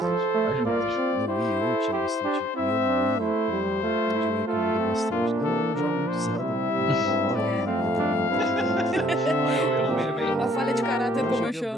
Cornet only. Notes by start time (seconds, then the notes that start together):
0.02 C5
0.65 D5
1.29 C5
1.93 C5
2.57 E5
3.21 C5
4.48 A4
5.11 F4
5.43 A4
5.75 A#4
6.08 C5
6.39 E5
7.35 D5
7.67 F5
8.94 E5
10.20 G4
10.52 A4
10.83 A#4
11.14 C5
11.46 D5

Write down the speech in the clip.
Faz, faz demais. No Wii U tinha bastante. Wii U não Wii, com o Wind Waker mudou bastante. Eu não, eu não jogo muito Zelda, meu, meu maior É, erro na vida é também não não. ter jogado muito Zelda. Olha, é o erro Não mesmo, hein? A falha de caráter, não como eu chamo.